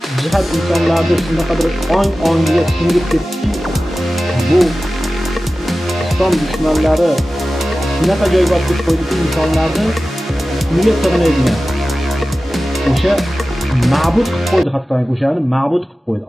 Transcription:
Already playing: F2 C3 G#3 F4
0.04 snare
0.18 snare
0.32 F1 G#3 C4 F4, kick, closed hi-hat, crash
0.54 F2, closed hi-hat
0.75 F4 G#4 C5, closed hi-hat
0.86 cross-stick
0.96 F4 G#4 C5, closed hi-hat
1.18 F1, snare, closed hi-hat
1.39 F1, closed hi-hat
1.61 closed hi-hat
1.82 closed hi-hat
1.94 cross-stick
2.04 F1, kick, closed hi-hat
2.25 F2, snare, closed hi-hat
2.46 F4 G#4 C5, closed hi-hat
2.58 cross-stick
2.68 F4 G#4 C5, kick, closed hi-hat
2.90 F1, snare, closed hi-hat
3.01 F#1
3.11 cross-stick, closed hi-hat
3.32 closed hi-hat
3.44 F1, kick
3.54 closed hi-hat
3.65 zap
3.75 F1, kick, closed hi-hat
3.97 F2, closed hi-hat
4.18 F4 G#4 C5, closed hi-hat
4.29 cross-stick
4.39 F4 G#4 C5, closed hi-hat
4.61 F1, snare, closed hi-hat
4.82 F1, closed hi-hat
5.04 closed hi-hat
5.25 closed hi-hat
5.36 cross-stick
5.47 F1, kick, closed hi-hat
5.68 F2, snare, closed hi-hat
5.89 F4 G#4 C5, closed hi-hat
6.01 cross-stick
6.11 F4 G#4 C5, kick, closed hi-hat
6.32 D#1, snare, closed hi-hat
6.54 cross-stick, closed hi-hat
6.75 C2, closed hi-hat
6.86 kick
6.97 closed hi-hat
7.18 C#2 C#3 D#4, kick, closed hi-hat
7.40 C#2, closed hi-hat
7.61 D#4 F4 C#5, closed hi-hat
7.72 cross-stick
7.82 D#4 F4 C#5, closed hi-hat
8.04 C#2, snare, closed hi-hat
8.25 C#2, closed hi-hat
8.47 closed hi-hat
8.68 closed hi-hat
8.79 cross-stick
8.90 C#2, kick, closed hi-hat
9.11 C#2, snare, closed hi-hat
9.32 D#4 F4 C#5, closed hi-hat
9.44 cross-stick
9.53 D#4 F4 C#5, kick, closed hi-hat
9.75 C#2, snare, closed hi-hat
9.86 D#2
9.97 cross-stick, closed hi-hat
10.18 closed hi-hat
10.29 C#2, kick
10.40 closed hi-hat
10.61 C#2, kick, closed hi-hat
10.82 C#2, closed hi-hat
11.04 D#4 F4 C#5, closed hi-hat
11.15 cross-stick
11.25 D#4 F4 C#5, closed hi-hat
11.47 C#2, snare, closed hi-hat
11.68 C#2, closed hi-hat
11.90 closed hi-hat
12.11 closed hi-hat
12.22 cross-stick
12.32 C#2, kick, closed hi-hat
12.54 C#2, snare, closed hi-hat
12.75 D#4 F4 C#5, closed hi-hat
12.87 cross-stick
12.96 D#4 F4 C#5, kick, closed hi-hat
13.18 C#2, snare, closed hi-hat
13.40 cross-stick, closed hi-hat
13.61 C#2, closed hi-hat
13.72 kick
13.82 D#2, snare, closed hi-hat
13.94 snare
14.04 F1 G#3 C4 F4, kick, closed hi-hat
14.25 F2, closed hi-hat
14.46 F4 G#4 C5, closed hi-hat
14.58 cross-stick

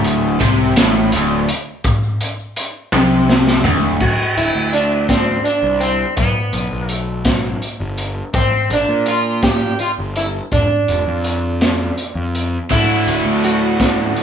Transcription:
Already playing: D1 D2
0.04 closed hi-hat, tambourine
0.23 tambourine
0.40 C2 C3, kick, closed hi-hat, tambourine
0.76 A1 A2, snare, closed hi-hat, tambourine
0.94 tambourine
1.12 D1 D2, closed hi-hat
1.49 closed hi-hat
1.84 kick, closed hi-hat, tambourine
2.03 tambourine
2.21 closed hi-hat, tambourine
2.39 tambourine
2.56 closed hi-hat, tambourine
2.92 C2 C3, high tom, tambourine
3.10 tambourine
3.29 snare
3.47 snare
3.64 D1 D2, floor tom
4.00 D1 F#4, kick, crash
4.37 D1 E4, closed hi-hat
4.55 D2
4.73 D4, closed hi-hat
5.09 C4, kick, snare, closed hi-hat
5.44 D4, closed hi-hat
5.63 C2
5.80 C4, closed hi-hat
6.17 B1 B3, kick, closed hi-hat
6.53 B1, closed hi-hat
6.72 B1
6.89 A3, closed hi-hat
7.25 kick, snare, closed hi-hat
7.62 closed hi-hat
7.80 G1
7.98 closed hi-hat
8.34 A#1 C4, kick, closed hi-hat
8.70 A#1 D4, closed hi-hat
8.89 A#2
9.06 F4, closed hi-hat
9.43 G4, kick, snare, closed hi-hat
9.79 F4, closed hi-hat
9.98 G1
10.15 E4, closed hi-hat
10.52 F1 D4, kick, closed hi-hat
10.88 F1, closed hi-hat
11.07 F2
11.24 closed hi-hat
11.61 snare, closed hi-hat
11.98 closed hi-hat
12.15 F2
12.35 closed hi-hat
12.70 D1 D2 A2 D3 A3 E4 F#4, kick, closed hi-hat
13.07 D1, closed hi-hat
13.25 D2
13.43 F#4, closed hi-hat
13.80 kick, snare, closed hi-hat
14.16 closed hi-hat

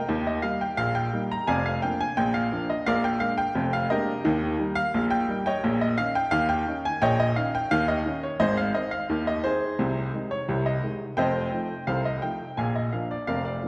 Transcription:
Already playing: A#4 D#5 G5
0.09 D#2 D#3
0.27 D#5
0.42 G3 A#3 D#4 F5
0.61 G5
0.77 A#1 A#2 F5
0.95 G5
1.13 G3 A#3 D#4
1.31 A#5
1.47 F1 F2 D5 F5 G#5
1.66 F5
1.82 F3 A#3 D4 G5
2.00 G#5
2.17 A#1 A#2 G5
2.34 F5
2.52 F3 A#3 D4
2.70 D#5
2.86 A#1 A#2 A#4 D5 F5
3.04 G5
3.20 G#3 A#3 D4 F5
3.38 G5
3.55 F1 F2
3.73 F5
3.90 G#3 A#3 D4 G4 A#4 D#5
4.25 D#2 D#3
4.59 G3 A#3 D#4
4.75 F5
4.94 A#1 A#2
5.11 G5
5.29 G3 A#3 D#4
5.46 C#5 D#5 G5
5.64 A#1 A#2
5.81 D#5
5.98 D#3 C#4 D#4 F5
6.15 G5
6.31 D#2 D#3 F5
6.49 G5
6.67 D#3 C#4 D#4
6.85 G#5
7.02 A#1 A#2 C#5 D#5 G5
7.20 D#5
7.36 D#3 C#4 D#4 F5
7.55 G5
7.71 D#2 D#3 F5
7.88 D#5
8.06 D#3 C#4 D#4
8.23 C#5
8.40 G#1 G#2 G#4 C5 D#5
8.57 F5
8.75 D#3 C4 D#4 D#5
8.91 F5
9.10 D#2 D#3
9.27 D#5
9.44 D#3 C4 D#4 G#4 C5
9.79 C2 C3
10.14 D#3 G#3 D#4
10.31 C#5
10.48 C2 C3
10.66 D#5
10.83 D#3 G#3 D#4
11.17 F1 F2 C5 D#5 G5
11.52 F3 A3 D#4
11.87 C2 C3 A4 C5 F5
12.05 D#5
12.22 F3 A3 D#4 G5
12.57 A#1 A#2 D5 F5 G#5
12.76 D#5
12.92 F3 A#3 D4 F5
13.11 D5
13.27 F1 F2 A#4 D5 F5
13.45 D5
13.63 F3 A#3 D4

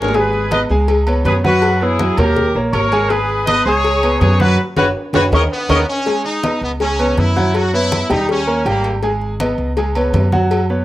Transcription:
Already playing: G#1 G#3 G#4 A#4 C#5 G#5
0.02 low bongo
0.08 low timbale
0.14 G#3 G#4 B4 G#5, cowbell, high conga, low agogo
0.33 high conga
0.51 B3 B4 D#5, cowbell, high conga, low agogo
0.70 C#2 G#3 G#4 G#5, high conga
0.88 cowbell, high conga, low agogo
1.07 B3 B4 C#5, high conga, low agogo
1.25 F#2 B3 G#4 B4 C#5, cowbell, high conga, low timbale, low agogo
1.44 F#3 F#4 B4 F#5, high conga
1.62 cowbell, high conga, low agogo
1.81 B3 E4 G#4 B4 C#5, high conga
1.99 F#3 F#4 F#5, cowbell, high conga, low agogo
2.17 D#2 A#3 G4 A#4 C#5, cowbell, high conga, low conga, low agogo
2.36 cowbell, high conga, low conga
2.54 A#1 A#3 A#4 C#5, high conga
2.72 G#1 A#4 C#5, cowbell, high conga, low timbale, low agogo
2.92 G#3 G#4 G#5, cowbell, high conga, low agogo
3.09 G#3 G#4 B4 G#5, cowbell, high conga, low agogo
3.29 high conga
3.46 B3 B4 D#5, cowbell, high conga, low agogo
3.65 C#2 G#3 G#4 C#5 G#5, high conga
3.84 cowbell, high conga, low agogo
4.03 B3 B4 C#5, high conga, low agogo
4.20 F#2 B3 G#4 B4 C#5, cowbell, high conga, low timbale, low agogo
4.39 F#3 F#4 B4 F#5, high conga
4.77 F#1 F#4 B4 C#5, cowbell, high conga, high timbale
5.13 F#1 F#4 B4 C#5, cowbell, high conga, high timbale
5.32 D#2 A#4 C#5 D#5, cowbell, high conga, high timbale
5.51 B3
5.69 D#2 A#4 C#5 D#5, cowbell, high conga, high timbale
5.88 C#4
6.06 G#3 G#4 G#5, cowbell, high conga, low agogo
6.24 D#4, high conga
6.43 B3 B4 D#5, cowbell, high conga, low agogo
6.61 C#2 B3, high conga
6.80 G#3 C#4 G#4 G#5, cowbell, high conga, low agogo
6.99 B3 B4 C#5, high conga, low agogo
7.17 F#2 E4, cowbell, high conga, low agogo
7.37 F#3 F#4 F#5, high conga
7.54 F#4, cowbell, high conga, low agogo
7.73 B3 E4 B4 C#5, high conga
7.92 cowbell, high conga, low agogo
8.10 D#2 G3 D#4 G4 G5, cowbell, high conga, low conga, low agogo
8.29 C#4, cowbell, high conga
8.47 A#3 A#4 C#5, high conga
8.65 G#1 G3 A#3 G4 G5, cowbell, high conga, low agogo
8.84 cowbell, high conga, low agogo
9.03 G#3 G#4 G#5, cowbell, high conga, low agogo
9.21 high conga
9.40 B3 B4 D#5, cowbell, high conga, low agogo
9.58 C#2, high conga
9.77 G#3 G#4 G#5, cowbell, high conga, low agogo
9.95 B3 B4 C#5, high conga, low agogo
10.13 F#2, cowbell, high conga, low timbale, low agogo
10.32 F#3 F#4 F#5, high conga
10.51 cowbell, high conga, low agogo
10.70 B3 B4 C#5, high conga

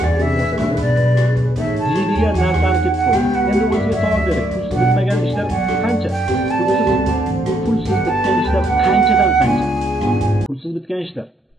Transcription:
0.00 E2 E3 D4 G#4 B4 C#5 D5
0.19 D4 G#4 C#5 E5, closed hi-hat
0.39 closed hi-hat
0.58 B1 D4 G#4 E5, kick, cross-stick, closed hi-hat
0.77 B1 B2, kick, closed hi-hat
0.81 D5
0.96 B1, closed hi-hat
1.17 D4 G#4 C#5, cross-stick, closed hi-hat
1.36 kick, closed hi-hat
1.55 A1 A3 D#4 G#4 C#5 E5, kick, closed hi-hat
1.76 A5, closed hi-hat
1.95 D#4 G#4 C#5, cross-stick, closed hi-hat
2.15 E2 G#5, closed hi-hat
2.34 E2 E3 F#5, kick, closed hi-hat
2.54 E2 D#4 G#4 C#5, cross-stick, closed hi-hat
2.74 closed hi-hat
2.94 F#5, closed hi-hat
3.13 C#2 C#3 B3 E4 G4 B4 G5, kick, cross-stick, closed hi-hat
3.33 F#5, closed hi-hat
3.52 B3 E4 G4, closed hi-hat
3.72 G2 E4 A#4 D5 E5, kick, cross-stick, closed hi-hat
3.91 F#2 F#3 E5, kick, closed hi-hat
4.11 D2, closed hi-hat
4.31 E4 A#4 D5, cross-stick, closed hi-hat
4.51 kick, closed hi-hat
4.71 B1 B3 D4 A4 C#5 D5 F#5, kick, closed hi-hat
4.91 closed hi-hat
5.10 D4 A4, cross-stick, closed hi-hat
5.29 F#2 G#5, closed hi-hat
5.42 G#5
5.49 F#2 F#3, kick, closed hi-hat
5.53 F#5
5.68 F#2 D4 A4, cross-stick, closed hi-hat
5.88 closed hi-hat
6.09 G5, closed hi-hat
6.28 A1 A3 C4 G4 B4 D5, kick, cross-stick, closed hi-hat
6.48 A5, closed hi-hat
6.67 C4 G4 B4, closed hi-hat
6.87 C2 C4 F#4 A4, kick, cross-stick, closed hi-hat
7.06 D2 D3 C5, kick, closed hi-hat
7.26 A1, closed hi-hat
7.46 C4 F#4 A4, cross-stick, closed hi-hat
7.65 kick, closed hi-hat
7.85 G1 G3 B3 F#4 A4 B4, kick, closed hi-hat
7.90 F#5
8.05 A5, closed hi-hat
8.24 B3 F#4 A4, cross-stick, closed hi-hat
8.44 D2 G5, closed hi-hat
8.63 D2 D3, kick, closed hi-hat
8.68 F#5
8.84 D2 B3 F#4 A4, cross-stick, closed hi-hat
9.02 closed hi-hat
9.22 closed hi-hat
9.42 C#2 C#3 B3 D4 F4 G#4, kick, cross-stick, closed hi-hat
9.46 G#5
9.61 closed hi-hat
9.81 closed hi-hat
10.01 G#1 B3 D4 F4, kick, cross-stick, closed hi-hat
10.21 G#1 G#2, kick, closed hi-hat
10.41 G#1, closed hi-hat

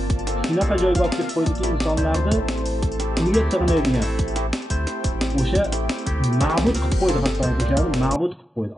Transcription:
Already playing: G1 A#3 C4 F4 A#4 D5 A5
0.10 kick, closed hi-hat
0.19 tambourine
0.27 A#3 C4 F4 A4, snare, closed hi-hat, tambourine
0.44 snare, closed hi-hat
0.53 tambourine
0.60 C2 A#3 C4 F4 A4, kick, closed hi-hat, tambourine
0.78 G1, closed hi-hat
0.95 G1 F5, kick, closed hi-hat, tambourine
1.03 A#3 C4 F4 A#4, snare
1.12 snare, closed hi-hat
1.21 snare, tambourine
1.29 G4 C5 E5, open hi-hat, tambourine
1.46 A1 D5, kick, closed hi-hat
1.55 tambourine
1.63 A3 C4 E4 G4, snare, closed hi-hat, tambourine
1.80 snare, closed hi-hat
1.89 tambourine
1.97 D2 A3 C4 E4 C5, kick, closed hi-hat, tambourine
2.14 D2 C5, snare, closed hi-hat
2.30 A3 C4 E4 A4, kick, closed hi-hat, tambourine
2.40 A1
2.48 snare, closed hi-hat
2.57 tambourine
2.66 open hi-hat, tambourine
2.83 A4, kick, closed hi-hat
2.92 tambourine
2.99 A3 C4 E4 G4, snare, closed hi-hat, tambourine
3.17 snare, closed hi-hat
3.26 tambourine
3.33 D2 A3 C4 E4 G4, closed hi-hat, tambourine
3.51 closed hi-hat
3.60 D2
3.67 A3 C4 E4 G4, kick, closed hi-hat, tambourine
3.77 A1, snare
3.85 snare, closed hi-hat
3.94 snare, tambourine
4.01 A3 C4 E4 A4 G5, open hi-hat, tambourine
4.19 kick, closed hi-hat
4.28 tambourine
4.36 A3 C4 E4 G4, snare, closed hi-hat, tambourine
4.53 snare, closed hi-hat
4.62 tambourine
4.70 D2 A3 C4 E4 C5, kick, closed hi-hat, tambourine
4.87 snare, closed hi-hat
5.03 E1 A3 C4 E4 A4, kick, closed hi-hat, tambourine
5.13 A1
5.21 snare, closed hi-hat
5.30 tambourine
5.38 open hi-hat, tambourine
5.55 kick, closed hi-hat
5.64 tambourine
5.72 A3 C4 E4 G4, snare, closed hi-hat, tambourine
5.89 snare, closed hi-hat
5.98 tambourine
6.06 D2 A3 C4 E4 G4, kick, closed hi-hat, tambourine
6.24 closed hi-hat
6.33 tambourine
6.40 A3 C4 E4 G4, kick, closed hi-hat, tambourine
6.50 snare
6.58 C2, snare, closed hi-hat
6.67 kick, snare, tambourine
6.74 D2 A#3 C4 F4 A#4, open hi-hat, tambourine
6.92 G1 A#3 F4 A5, kick, closed hi-hat, crash
7.01 tambourine
7.08 A#3 C4 F4 A4, snare, closed hi-hat, tambourine
7.18 high conga
7.26 snare, closed hi-hat
7.35 tambourine
7.42 C2 A#3 C4 F4 C5, kick, closed hi-hat, tambourine
7.60 C2 D5, snare, closed hi-hat
7.69 high conga
7.76 A#3 C4 F4 A#4, kick, closed hi-hat, tambourine
7.86 G1
7.94 snare, closed hi-hat
8.03 tambourine
8.11 C5, open hi-hat, tambourine, high conga

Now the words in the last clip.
shunaqa joyga olib kelib qo'ydiki insonlarni pulga sig'inadigan o'sha ma'bud qilib qo'ydi hattoki o'shani ma'bud qilib qo'ydi.